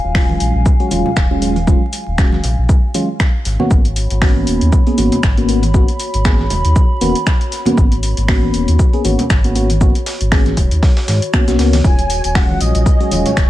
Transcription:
Already playing: ambient pad F5 G#5
0.04 sub bass D#1
0.15 fm electric piano F#3 G#3 C#4 F4, finger snap, kick, snare, open hi-hat
0.29 high conga
0.40 sub bass A#1, open hi-hat, shaker
0.55 sub bass A#1
0.66 kick, shaker
0.80 fm electric piano F#3 G#3 C#4 F#4, closed hi-hat
0.91 sub bass D#1, fm electric piano F#3 G#3 C#4 F4, open hi-hat, high conga, shaker
1.06 low conga
1.16 sub bass D#1, finger snap, kick, snare, shaker
1.31 fm electric piano F#3 G#3 C#4 F4
1.42 fm electric piano F#3 G#3 C#4 F4, open hi-hat, shaker
1.56 closed hi-hat, high conga
1.67 fm electric piano F#3 G#3 C#4 F4, kick, shaker
1.93 open hi-hat, shaker
2.07 sub bass D#1
2.18 fm electric piano F#3 G#3 C#4 F#4, finger snap, kick, snare, shaker
2.32 snare, high conga
2.44 sub bass A#1, open hi-hat, low conga, shaker
2.58 sub bass A#1
2.69 kick, shaker
2.94 fm electric piano F#3 G#3 C#4 F4, open hi-hat, high conga, shaker
3.20 finger snap, kick, snare, shaker
3.45 sub bass G#1, ambient pad F#4, snare, open hi-hat, shaker
3.59 fm electric piano A#3 B3 C#4 F#4, ambient pad C#5, high conga, low conga
3.71 sub bass G#1, fm electric piano A#3 B3 C#4, ambient pad B5, kick, shaker
3.85 closed hi-hat
3.96 open hi-hat, shaker
4.10 sub bass G#1, closed hi-hat
4.21 fm electric piano A#3 B3 C#4 F#4, finger snap, kick, snare, open hi-hat
4.37 high conga
4.47 sub bass D#1, open hi-hat, shaker
4.61 sub bass D#2, closed hi-hat
4.72 kick, shaker
4.87 fm electric piano A#3 B3 C#4 G#4, closed hi-hat
4.98 sub bass G#1, fm electric piano A#3 B3 C#4 F#4, open hi-hat, high conga, shaker
5.12 closed hi-hat, low conga
5.23 sub bass G#1, finger snap, kick, snare, shaker
5.37 fm electric piano A#3 B3 C#4 F#4, closed hi-hat
5.49 fm electric piano A#3 B3 C#4 F#4, open hi-hat, shaker
5.63 closed hi-hat, high conga
5.74 fm electric piano A#3 B3 C#4 F#4, kick, shaker
5.88 closed hi-hat
6.00 open hi-hat, shaker
6.14 sub bass G#1, closed hi-hat
6.25 fm electric piano A#3 B3 C#4 G#4, finger snap, kick, snare, shaker
6.39 snare, high conga
6.50 sub bass D#1, open hi-hat, low conga, shaker
6.65 sub bass D#2, closed hi-hat
6.76 kick, shaker
7.01 sub bass D#1, fm electric piano A#3 B3 C#4 F#4, open hi-hat, high conga, shaker
7.15 closed hi-hat
7.27 finger snap, kick, snare, shaker
7.41 closed hi-hat
7.52 snare, open hi-hat, shaker
7.65 fm electric piano A#3 B3 C#4 F#4, closed hi-hat, high conga, low conga
7.77 sub bass G#1, fm electric piano A#3 B3 C#4, kick, shaker
7.92 closed hi-hat
8.03 open hi-hat, shaker
8.17 sub bass G#1, closed hi-hat
8.28 fm electric piano A#3 B3 C#4 F#4, finger snap, kick, snare, open hi-hat
8.42 high conga
8.54 sub bass D#1, open hi-hat, shaker
8.68 sub bass D#2, closed hi-hat
8.79 kick, shaker
8.93 fm electric piano A#3 B3 C#4 G#4, closed hi-hat
9.04 sub bass G#1, fm electric piano A#3 B3 C#4 F#4, open hi-hat, high conga, shaker
9.19 closed hi-hat, low conga
9.30 sub bass G#1, finger snap, kick, snare, shaker
9.44 fm electric piano A#3 B3 C#4 F#4, closed hi-hat
9.55 fm electric piano A#3 B3 C#4 F#4, open hi-hat, shaker
9.70 closed hi-hat, high conga
9.81 fm electric piano A#3 B3 C#4 F#4, kick, shaker
9.95 closed hi-hat
10.06 snare, open hi-hat
10.21 sub bass G#1, closed hi-hat
10.32 fm electric piano A#3 B3 C#4 G#4, finger snap, kick, snare, open hi-hat
10.46 snare, closed hi-hat, high conga
10.57 sub bass D#1, kick, open hi-hat, low conga, shaker
10.71 sub bass D#2, closed hi-hat
10.83 kick, snare, open hi-hat
10.97 snare, open hi-hat
11.08 sub bass G#2, snare, open hi-hat, high conga
11.22 closed hi-hat
11.33 fm electric piano A#3 B3 C#4 F#4, finger snap, kick, shaker
11.48 sub bass B1, fm electric piano A#3 B3 C#4 F#4, snare, closed hi-hat, shaker
11.59 sub bass C#2, fm electric piano A#3 B3 C#4 F#4, snare, open hi-hat
11.73 snare, closed hi-hat, open hi-hat, high conga, low conga
11.84 sub bass D#1, fm electric piano F#3 G#3 C#4 F4, soft synth lead G#5, kick, tambourine, shaker
11.99 closed hi-hat
12.09 ambient pad D#5, open hi-hat, tambourine, shaker
12.23 sub bass D#1, ambient pad G#5, closed hi-hat, tambourine
12.35 fm electric piano F#3 G#3 C#4 F4, soft synth lead F#5, finger snap, kick, snare, open hi-hat, tambourine
12.49 soft synth lead F#5, high conga
12.61 sub bass A#1, soft synth lead D#5, open hi-hat, tambourine, shaker
12.75 sub bass A#1, closed hi-hat, tambourine
12.86 kick, tambourine, shaker
13.00 fm electric piano F#3 G#3 C#4 F#4, closed hi-hat
13.11 sub bass D#1, fm electric piano F#3 G#3 C#4 F4, open hi-hat, tambourine, high conga, shaker
13.26 soft synth lead C#5, closed hi-hat, tambourine, low conga
13.37 sub bass D#1, finger snap, kick, snare, tambourine, shaker

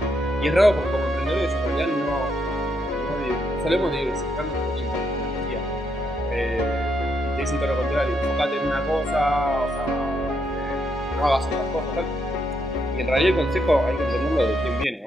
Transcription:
Already playing: analog synth pad G#4 C#5
0.00 sub bass C#2, grand piano G#2 G#3 C#4 F4 C#5, steel-string acoustic guitar C#3 G#3 C#4 F4 G#4, flugelhorn B4, analog synth pad F5 C#6
0.42 grand piano G#3 C#4 F4 C#5, steel-string acoustic guitar C#4 F4 G#4
0.84 sub bass C#2, grand piano G#3 C#4 F4 C#5, flugelhorn C#5
1.24 grand piano G#3 C#4 F4 A#4, flugelhorn D#5
1.65 steel-string acoustic guitar G#3 C#4 F4, grand piano G#3 C#4 F4 B4, flugelhorn C#5
1.69 steel-string acoustic guitar G#4
2.06 sub bass G#1, grand piano G#3 C#4 F4 B4
2.30 flugelhorn A#4
2.46 grand piano G#3 C#4 F4 D#5
2.87 sub bass F1, grand piano G#3 C#4 F4 C#5, flugelhorn B4
3.29 sub bass F#1, grand piano C#3 G#3 C#4 F#4 A#4, steel-string acoustic guitar F#3 A#3 C#4 F#4 G#4, flugelhorn A#4, analog synth pad F#5 A#5
3.70 grand piano G#3 C#4 F#4 A#4, steel-string acoustic guitar C#4 F#4 G#4
3.91 sub bass F#1
4.12 grand piano G#3 C#4 F#4 G#4
4.53 sub bass C#2, grand piano G#3 C#4 F#4 A#4
4.93 sub bass F#1, grand piano G#3 C#4 F#4 A#4, steel-string acoustic guitar A#3 C#4 F#4
4.97 steel-string acoustic guitar G#4
5.35 grand piano G#3 C#4 F#4 A#4
5.97 grand piano C#5 F#5
6.17 sub bass B1, grand piano D#5 G#5
6.38 grand piano C#5 F#5
6.58 sub bass C#2, grand piano G#2 G#3 C#4 F4 C#5, steel-string acoustic guitar C#3 G#3 C#4 F4 G#4, analog synth pad F5 C#6, flugelhorn F5
6.99 grand piano G#3 C#4 F4 B4, steel-string acoustic guitar C#4 F4 G#4
7.40 sub bass C#2, grand piano G#3 C#4 F4 C#5, flugelhorn D#5
7.81 grand piano G#3 C#4 F4 D#5, flugelhorn C#5
8.22 steel-string acoustic guitar G#3 C#4 F4, grand piano G#3 C#4 F4 C#5
8.26 steel-string acoustic guitar G#4
8.63 sub bass G#1, grand piano G#3 C#4 F4 C#5
9.04 grand piano G#3 C#4 F4 D#5, flugelhorn F5
9.45 sub bass F1, grand piano G#3 C#4 F4 C#5, flugelhorn D#5
9.86 sub bass F#1, grand piano C#3 G#3 C#4 F#4 A#4, steel-string acoustic guitar F#3 A#3 C#4 F#4 G#4, flugelhorn C#5, analog synth pad F#5 A#5
10.27 grand piano G#3 C#4 F#4 G#4, steel-string acoustic guitar C#4 F#4 G#4, flugelhorn G#4
10.49 sub bass F#1
10.69 grand piano G#3 C#4 F#4 C#5
11.10 sub bass C#2, grand piano G#3 C#4 F#4 A#4
11.50 sub bass F#1, grand piano G#3 C#4 F#4 C#5, steel-string acoustic guitar A#3 C#4 F#4 G#4
11.93 grand piano G#3 C#4 F#4 A#4
12.33 grand piano G#3 C#4 F#4 G#4
12.74 sub bass B1, grand piano G#3 C#4 F#4 G#4
13.15 sub bass C#2, grand piano G#2 G#3 C#4 F4 C#5, steel-string acoustic guitar C#3 G#3 C#4 F4 G#4, analog synth pad G#4 F5 C#6, flugelhorn B4
13.56 grand piano G#3 C#4 F4 B4, steel-string acoustic guitar C#4 F4 G#4
13.97 sub bass C#2, grand piano G#3 C#4 F4 C#5, flugelhorn C#5
14.39 grand piano G#3 C#4 F4 C#5, flugelhorn D#5
14.79 steel-string acoustic guitar G#3, grand piano G#3 C#4 F4, flugelhorn C#5

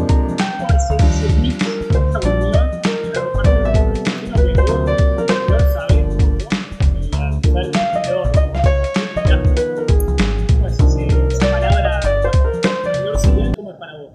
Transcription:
Already playing: grand piano C3 F3 G#3 A#3 D4
0.09 grand piano A#5, kick, closed hi-hat, shaker
0.29 high conga, shaker
0.38 grand piano G5, snare, closed hi-hat, shaker
0.59 grand piano F5, high conga, shaker
0.69 grand piano F5, kick, closed hi-hat, high conga, low conga, shaker
0.90 picked electric bass D2, shaker
0.99 picked electric bass D#2, grand piano F3 G3 D4, kick, closed hi-hat, crash, shaker
1.21 shaker
1.29 kick, closed hi-hat, shaker
1.50 closed hi-hat, shaker
1.59 snare, closed hi-hat, shaker
1.65 grand piano A#4
1.81 muted picked electric bass stroke, shaker
1.90 picked electric bass D2, kick, closed hi-hat, low conga, shaker
1.95 grand piano C5
2.12 shaker
2.22 picked electric bass A#1, grand piano F3 G3 D4 D5, closed hi-hat, shaker
2.41 shaker
2.52 grand piano D#5, kick, closed hi-hat, shaker
2.73 high conga, shaker
2.83 grand piano A#4, snare, closed hi-hat, shaker
3.04 high conga, shaker
3.14 grand piano C5, closed hi-hat, low conga, shaker
3.34 picked electric bass G1, shaker
3.44 picked electric bass A1, grand piano C3 G3 B3 D5, kick, closed hi-hat, shaker
3.65 grand piano E5, shaker
3.74 grand piano A4, kick, closed hi-hat, shaker
3.94 closed hi-hat, shaker
4.05 snare, closed hi-hat, shaker
4.25 muted picked electric bass stroke, shaker
4.35 picked electric bass G1, grand piano B4, kick, closed hi-hat, low conga, shaker
4.55 grand piano C5, kick, shaker
4.67 picked electric bass D2, grand piano C3 F#3 A#3, closed hi-hat, shaker
4.86 grand piano D5, shaker
4.98 kick, closed hi-hat, shaker
5.18 grand piano A#4, high conga, shaker
5.28 grand piano C5, snare, closed hi-hat, shaker
5.48 grand piano D5, kick, high conga, shaker
5.59 kick, closed hi-hat, low conga, shaker
5.79 shaker
5.89 picked electric bass G1, grand piano D3 F3 A#3, kick, closed hi-hat, shaker
6.10 shaker
6.19 kick, closed hi-hat, shaker
6.40 closed hi-hat, shaker
6.50 snare, closed hi-hat, shaker
6.72 muted picked electric bass stroke, shaker
6.80 picked electric bass F1, kick, closed hi-hat, low conga, shaker
7.02 shaker
7.13 picked electric bass D2, closed hi-hat, shaker
7.32 shaker
7.43 grand piano D3 F3 A#3, kick, closed hi-hat, shaker
7.63 high conga, shaker
7.73 grand piano F5, snare, closed hi-hat, shaker
7.93 grand piano D#5, high conga, shaker
8.04 grand piano D5, closed hi-hat, low conga, shaker
8.24 picked electric bass A#1, shaker
8.34 picked electric bass C#2, grand piano D#5, kick, closed hi-hat, shaker
8.55 grand piano F5, snare, shaker
8.64 grand piano C#5, kick, closed hi-hat, shaker
8.84 closed hi-hat, shaker
8.94 snare, closed hi-hat, shaker
9.16 grand piano D#5, muted picked electric bass stroke, high conga, shaker
9.25 picked electric bass B1, grand piano D#3 F3 B3 C#5, kick, closed hi-hat, low conga, shaker
9.45 kick, shaker
9.57 grand piano B4, closed hi-hat, high conga, shaker
9.76 grand piano A#4, shaker
9.88 picked electric bass G#1, grand piano G#4, kick, closed hi-hat, shaker
10.08 picked electric bass C#2, high conga, shaker
10.18 picked electric bass G#1, snare, closed hi-hat, shaker
10.38 high conga, shaker
10.49 picked electric bass A#1, kick, closed hi-hat, high conga, low conga, shaker
10.69 shaker
10.79 picked electric bass C2, grand piano D#3 F3 A#3 D4, kick, closed hi-hat, shaker
11.00 shaker
11.09 grand piano A#4, kick, closed hi-hat, shaker
11.30 closed hi-hat, shaker
11.40 grand piano D5, snare, closed hi-hat, shaker
11.61 grand piano F5, shaker
11.70 kick, closed hi-hat, low conga, shaker
11.85 grand piano D#5
11.92 shaker
12.02 picked electric bass G1, grand piano D5, closed hi-hat, shaker
12.22 grand piano C5, shaker
12.33 kick, closed hi-hat, shaker
12.44 grand piano A#4
12.54 high conga, shaker
12.63 grand piano C5, snare, closed hi-hat, shaker
12.84 grand piano D5, high conga, shaker
12.94 closed hi-hat, low conga, shaker
13.14 picked electric bass G1, shaker
13.24 picked electric bass A1, grand piano D3 G3 B3 C4, kick, closed hi-hat, shaker
13.44 shaker

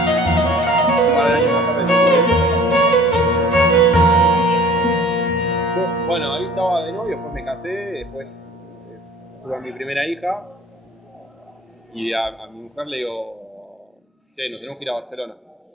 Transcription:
Already playing: tanpura A#2 F3 A#3
0.07 violin D#5
0.17 violin F#5
0.25 violin F5, tabla tin, tabla ge
0.37 violin D#5
0.42 tanpura A#3, tabla na
0.47 violin C#5
0.57 violin D#5
0.63 violin F#5
0.67 violin F5, tabla na
0.78 violin D#5
0.87 tanpura A#3, violin C#5
0.98 violin B4
1.08 violin A#4, tabla te
1.19 tabla te
1.29 tabla ke
1.34 tanpura A#2
1.39 violin B4, tabla te
1.49 violin C#5, tabla na
1.79 tanpura F3
1.89 violin C#5, tabla tin
2.07 violin B4, tabla na
2.26 tanpura A#3, violin A#4
2.31 tabla na, tabla ge
2.72 tanpura A#3, violin C#5, tabla na
2.93 violin B4
3.12 violin A#4, tabla na, tabla ge
3.17 tanpura A#2
3.33 tabla te
3.52 violin C#5, tabla na, tabla ge
3.64 tanpura F3
3.73 violin B4, tabla te
3.94 tanpura F3, violin A#4, tabla na, tabla ge
4.38 tanpura A#3
4.84 tanpura A#3
5.29 tanpura A#2

